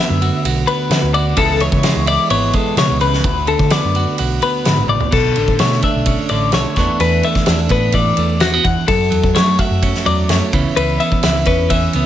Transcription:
Already playing: clean electric guitar D2 D3 F#4 E5
0.00 clean electric guitar B3
0.10 picked electric bass F#2
0.22 clean electric guitar F#4, ride
0.45 picked electric bass B1, clean electric guitar F#4, ride
0.67 clean electric guitar B3 B4, ride
0.90 picked electric bass D3, clean electric guitar F#4, snare, ride
1.02 picked electric bass D2
1.14 clean electric guitar F#4 D5, ride
1.36 picked electric bass C#2, clean electric guitar C#3 E3 G#3 B3 E4 A4, kick, ride
1.60 clean electric guitar E3 C#5, ride
1.72 picked electric bass C#3, kick
1.83 clean electric guitar G#3, snare, ride
1.95 picked electric bass C#2
2.06 clean electric guitar E4 D5, ride
2.30 picked electric bass G#1, clean electric guitar B3 C#5, ride
2.53 clean electric guitar G#3 A4, kick, ride
2.77 clean electric guitar B2 C#5, picked electric bass C#3, snare, ride
2.90 picked electric bass C#2
3.01 clean electric guitar C#3 B4, ride
3.14 snare
3.24 picked electric bass D2, clean electric guitar D2, kick, ride
3.47 clean electric guitar D3 A4, ride
3.59 picked electric bass D3, kick
3.70 clean electric guitar B3 D5, snare, ride
3.85 picked electric bass F#2
3.95 clean electric guitar F#4, ride
4.18 picked electric bass B1, clean electric guitar F#4, ride
4.42 clean electric guitar B3 B4, ride
4.65 clean electric guitar G#2, picked electric bass D3, snare, ride
4.78 picked electric bass A1
4.88 clean electric guitar A2 D5, high tom
5.00 floor tom
5.11 picked electric bass B1, clean electric guitar B2 A4, kick, crash
5.36 picked electric bass A1, clean electric guitar D3, ride
5.48 picked electric bass A1, kick
5.59 picked electric bass B2, clean electric guitar A3 C#5, snare, ride
5.72 snare
5.82 clean electric guitar D4 E5, kick, ride
5.96 picked electric bass B1
6.06 clean electric guitar C#4, kick, ride
6.29 picked electric bass A1, clean electric guitar D3 D5, ride
6.52 picked electric bass B1, clean electric guitar A3 C#5, snare, ride
6.76 clean electric guitar E2 E3 A3 B3 D4, picked electric bass E2, kick, snare, ride
7.00 picked electric bass E2, clean electric guitar E3 B4, ride
7.23 clean electric guitar A3 E5, ride
7.35 kick, snare
7.46 picked electric bass E2, clean electric guitar D4, snare, ride
7.69 picked electric bass A2, clean electric guitar B3 B4, kick, ride
7.92 clean electric guitar E3 D5, kick, ride
8.17 picked electric bass E2, clean electric guitar A3, ride
8.40 clean electric guitar A3 F#4, snare, ride
8.54 clean electric guitar B3
8.64 clean electric guitar E2 F#5, picked electric bass E2, kick, ride
8.87 clean electric guitar F#2 A4, picked electric bass F#2, kick, ride
9.10 picked electric bass E2, clean electric guitar F#3, ride
9.24 picked electric bass E2, kick
9.35 picked electric bass F#3, clean electric guitar A3 C#5, snare, ride
9.59 clean electric guitar F#4 E5, kick, ride
9.71 picked electric bass F#2
9.83 clean electric guitar C#4, kick, ride
9.95 snare
10.05 picked electric bass E2, clean electric guitar F#3 D5, ride
10.29 picked electric bass F#2, clean electric guitar A3 C#5, snare, ride
10.53 picked electric bass C#2, clean electric guitar C#3 E3 B3 C#4 E4, kick, ride
10.76 picked electric bass C#2, clean electric guitar E3 B4, ride
11.00 clean electric guitar B3 E5, ride
11.12 kick
11.23 picked electric bass C#2, clean electric guitar E4, snare, ride
11.45 picked electric bass E2, clean electric guitar C#4 B4, kick, ride
11.70 clean electric guitar E3 E5, kick, ride
11.93 picked electric bass C#2, clean electric guitar B3, ride

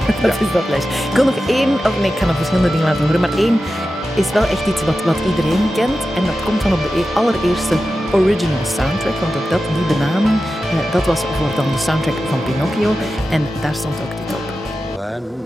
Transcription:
0.00 picked electric bass B1, distorted electric guitar G2 D3 G3 B3 D4 G4, overdriven electric guitar G2 D3 G3, lead electric guitar D5, kick, ride
0.39 ride
0.74 picked electric bass B1, lead electric guitar C5, ride
1.12 snare, ride
1.46 picked electric bass E2, distorted electric guitar G2 D3 G3 B3 D4 G4, ride
1.83 picked electric bass B1, overdriven electric guitar G2 D3 G3, lead electric guitar C5, ride
2.19 picked electric bass B1, overdriven electric guitar G2 D3 G3, distorted electric guitar G2 D3 G3 B3 D4 G4, kick, ride
2.24 lead electric guitar E5
2.58 kick, ride
2.94 picked electric bass B1, ride
3.32 snare, ride
3.66 picked electric bass E2, distorted electric guitar G2 D3 G3, ride
3.70 distorted electric guitar B3 D4 G4
4.02 picked electric bass B1, overdriven electric guitar G2 D3 G3, ride
4.34 lead electric guitar C5
4.39 picked electric bass D1, distorted electric guitar D2 A2 D3 A3 F4, overdriven electric guitar D2 A2 D3, lead electric guitar D5, kick, crash
4.78 ride
5.14 picked electric bass D1, lead electric guitar C5, ride
5.50 snare, ride
5.86 picked electric bass G1, distorted electric guitar D2 A2 D3 A3 F4, ride
6.23 picked electric bass D1, overdriven electric guitar D2 A2 D3, lead electric guitar C5, ride
6.60 picked electric bass D1, distorted electric guitar D2 A2 D3 A3, overdriven electric guitar D2 A2, lead electric guitar D5, kick, ride
6.64 overdriven electric guitar D3, distorted electric guitar F4
6.98 ride
7.34 picked electric bass D1, ride
7.71 snare, ride
8.07 picked electric bass G1, distorted electric guitar D2 A2 D3 A3 F4, ride
8.42 picked electric bass G#1, overdriven electric guitar D2 A2 D3, ride
8.78 picked electric bass A1, overdriven electric guitar A2 E3 A3, distorted electric guitar A2 E3, lead electric guitar D5, kick, ride
8.82 distorted electric guitar A3 C4 E4 A4
9.16 ride
9.52 picked electric bass A1, lead electric guitar C5, ride
9.89 snare, ride
10.24 picked electric bass D2, distorted electric guitar A2 E3 A3 C4 E4 A4, lead electric guitar E5, ride
10.61 picked electric bass A1, overdriven electric guitar A2 E3 A3, lead electric guitar D5, ride
10.97 picked electric bass A1, overdriven electric guitar A2 E3 A3, distorted electric guitar A2 E3 A3 C4 E4 A4, lead electric guitar C5, kick, ride
11.35 kick, ride
11.71 picked electric bass A1, ride
12.10 snare
12.28 snare
12.45 picked electric bass D2, distorted electric guitar A2 E3 A3 C4 E4 A4, snare
12.64 snare
12.81 picked electric bass A1, overdriven electric guitar A2 E3 A3, snare
13.01 snare
13.17 picked electric bass A1, clean electric guitar A2, overdriven electric guitar A2 E3 A3, kick, closed hi-hat
13.54 picked electric bass A1, clean electric guitar C4, closed hi-hat
13.91 picked electric bass A1, clean electric guitar E4, closed hi-hat
14.26 overdriven electric guitar A2 E3 A3, clean electric guitar C4, snare, closed hi-hat
14.64 picked electric bass G1, overdriven electric guitar A2 E3 A3, clean electric guitar A3, closed hi-hat

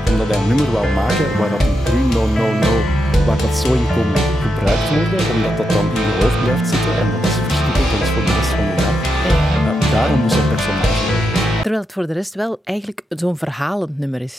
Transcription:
Already playing: clean electric guitar C4
0.06 fingered electric bass A1, clean electric guitar A2, ambient pad C3 A3 F4 C5, felt piano B4, kick, ride
0.31 fingered electric bass A1, clean electric guitar F3, felt piano A4, ride
0.57 fingered electric bass G1, clean electric guitar A3, ride
0.83 fingered electric bass C2, clean electric guitar F4, felt piano C5
1.08 fingered electric bass G1, clean electric guitar C4, felt piano C5, snare, ride
1.34 fingered electric bass G2, clean electric guitar A3
1.59 fingered electric bass C2, clean electric guitar C3, ambient pad D3 G3 E4, felt piano D5, kick, ride
1.85 fingered electric bass C2, clean electric guitar E3, felt piano C5, ride
2.10 fingered electric bass C2, clean electric guitar G3, ride
2.36 fingered electric bass C3, clean electric guitar E4, felt piano E5
2.62 fingered electric bass C2, clean electric guitar D4, felt piano C5, snare, ride
2.87 fingered electric bass C#2, clean electric guitar G3
3.12 fingered electric bass D2, clean electric guitar D3, ambient pad A3 F4 A4, felt piano B4, kick, ride
3.39 fingered electric bass D2, clean electric guitar D3, felt piano A4, ride
3.64 fingered electric bass C2, clean electric guitar A3, ride
3.89 fingered electric bass F2, clean electric guitar F4, felt piano D5
4.15 fingered electric bass C2, clean electric guitar D4, felt piano D5, snare, ride
4.42 fingered electric bass G#1, clean electric guitar A3
4.66 fingered electric bass A1, distorted electric guitar A2 E3 A3, clean electric guitar A2, ambient pad C4 E4 A4 A5, felt piano C5, kick, crash
4.92 fingered electric bass A1, distorted electric guitar A2 E3, clean electric guitar E4, felt piano B4
5.18 fingered electric bass A1, distorted electric guitar A2 E3 A3, clean electric guitar C4, snare, ride
5.44 distorted electric guitar A2 E3, clean electric guitar E3, felt piano E5
5.69 fingered electric bass A1, distorted electric guitar A2 E3, felt piano C5, snare, ride
5.95 fingered electric bass A1, distorted electric guitar A2 E3 A3, clean electric guitar C4, ride
6.20 fingered electric bass A1, distorted electric guitar A2 F3 A3, clean electric guitar A2, ambient pad F4 A4, felt piano B4, kick, ride
6.46 distorted electric guitar A2 F3, clean electric guitar F4, felt piano A4
6.72 fingered electric bass A1, distorted electric guitar A2 F3 A3, clean electric guitar C4, snare, ride
6.98 distorted electric guitar A2 F3, clean electric guitar F3, felt piano C5
7.24 fingered electric bass A1, distorted electric guitar A2 F3, clean electric guitar A3, felt piano C5, snare, ride
7.50 fingered electric bass D2, distorted electric guitar A2 F3 A3, clean electric guitar C4, ride
7.74 fingered electric bass C2, distorted electric guitar C3 E3 G3, clean electric guitar C3, ambient pad E4 D5 G5, felt piano D5, kick, crash
8.01 fingered electric bass C2, distorted electric guitar C3 E3, clean electric guitar E4, felt piano C5
8.25 fingered electric bass C2, distorted electric guitar C3 E3 G3, clean electric guitar D4, snare, ride
8.51 distorted electric guitar C3 E3, clean electric guitar E3, felt piano E5
8.78 fingered electric bass C2, distorted electric guitar C3 E3, clean electric guitar G3, felt piano C5, snare, ride
9.03 fingered electric bass C2, distorted electric guitar C3 E3 G3, clean electric guitar D4, ride
9.29 fingered electric bass D2, distorted electric guitar D3 A3 D4, clean electric guitar D3, ambient pad F4 A4 A5, felt piano B4, kick, ride
9.55 distorted electric guitar D3 A3, clean electric guitar F4, felt piano A4
9.81 fingered electric bass D2, distorted electric guitar D3 A3 D4, clean electric guitar D4, snare, ride
10.06 distorted electric guitar D3 A3, clean electric guitar D3, felt piano C5
10.31 fingered electric bass D2, distorted electric guitar D3 A3, clean electric guitar A3, felt piano C5, snare, ride
10.58 fingered electric bass G1, distorted electric guitar D3 A3 D4, clean electric guitar D4, ride
10.82 fingered electric bass A1, distorted electric guitar A2 E3 A3, clean electric guitar A2, ambient pad C4 E4 A4, felt piano C5, kick, crash
11.08 fingered electric bass A1, distorted electric guitar A2 E3, clean electric guitar E4, felt piano B4
11.34 fingered electric bass A1, distorted electric guitar A2 E3 A3, clean electric guitar C4, snare, ride
11.59 clean electric guitar E3, felt piano E5

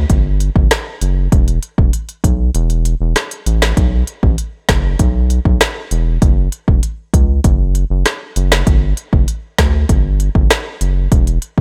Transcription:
0.10 analog synth bass G1, kick, closed hi-hat
0.40 closed hi-hat
0.56 analog synth bass G1, kick
0.71 cross-stick, snare, closed hi-hat
1.01 analog synth bass F#1, closed hi-hat
1.32 analog synth bass E1, kick, closed hi-hat
1.48 closed hi-hat
1.63 closed hi-hat
1.78 analog synth bass E1, kick
1.93 closed hi-hat
2.09 closed hi-hat
2.24 analog synth bass B1, kick, closed hi-hat
2.55 analog synth bass E1, closed hi-hat
2.70 closed hi-hat
2.85 closed hi-hat
3.00 analog synth bass E1
3.16 cross-stick, snare, closed hi-hat
3.31 closed hi-hat
3.46 analog synth bass A1, closed hi-hat
3.62 cross-stick, snare
3.77 analog synth bass B1, kick, closed hi-hat
4.07 closed hi-hat
4.23 analog synth bass A1, kick
4.38 closed hi-hat
4.69 analog synth bass F#1, kick, cross-stick, snare, closed hi-hat
4.99 analog synth bass B1, kick, closed hi-hat
5.30 closed hi-hat
5.45 analog synth bass B1, kick
5.61 cross-stick, snare, closed hi-hat
5.91 analog synth bass E1, closed hi-hat
6.22 analog synth bass F#1, kick, closed hi-hat
6.52 closed hi-hat
6.68 analog synth bass E1, kick
6.83 closed hi-hat
7.14 analog synth bass C#2, kick, closed hi-hat
7.44 analog synth bass F#1, kick, closed hi-hat
7.75 closed hi-hat
7.90 analog synth bass F#1
8.06 cross-stick, snare, closed hi-hat
8.36 analog synth bass F#1, closed hi-hat
8.52 cross-stick, snare
8.67 analog synth bass G1, kick, closed hi-hat
8.97 closed hi-hat
9.13 analog synth bass F#1, kick
9.28 closed hi-hat
9.58 analog synth bass D2, kick, cross-stick, snare, closed hi-hat
9.89 analog synth bass G1, kick, closed hi-hat
10.20 closed hi-hat
10.35 analog synth bass G1, kick
10.50 cross-stick, snare, closed hi-hat
10.81 analog synth bass F#1, closed hi-hat
11.12 analog synth bass E1, kick, closed hi-hat
11.27 closed hi-hat
11.42 closed hi-hat

